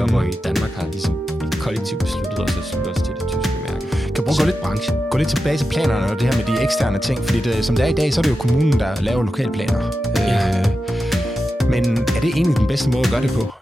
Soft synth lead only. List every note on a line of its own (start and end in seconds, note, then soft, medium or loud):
0.08 0.42 A4 loud
0.44 0.56 G4 medium
0.57 1.72 G4 loud
1.76 1.99 A#4 medium
2.00 2.26 C5 loud
2.24 2.50 D#5 loud
2.48 2.72 D5 loud
2.72 2.95 C5 loud
2.96 3.22 C5 loud
3.20 3.70 A4 loud
3.68 4.18 G4 loud
4.16 4.40 A#4 medium
4.40 5.32 D5 loud
5.36 5.70 G4 medium
5.72 6.34 A#4 loud
6.32 6.44 D5 loud
6.44 6.82 D#5 loud
6.80 7.18 D5 loud
7.16 7.54 A#4 loud
7.52 7.64 A4 medium
7.64 7.78 A4 medium
7.76 8.14 G4 medium
8.12 8.26 A#4 medium
8.24 9.44 A4 medium
9.68 10.18 D5 loud
10.16 10.66 F5 loud
10.64 11.14 A#4 loud
11.12 11.36 D5 loud
11.36 11.62 D5 loud
11.60 11.96 C5 loud
11.96 12.30 C5 medium
12.32 13.24 C5 loud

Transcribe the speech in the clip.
Og hvor i Danmark har ligesom i kollektivt besluttet os at slutte os til det tyske mærke. Kan du gå lidt, branche. gå lidt tilbage til planerne og det her med de eksterne ting? Fordi det, som det er i dag, så er det jo kommunen, der laver lokalplaner. Ja. Øh, men er det egentlig den bedste måde at gøre det på?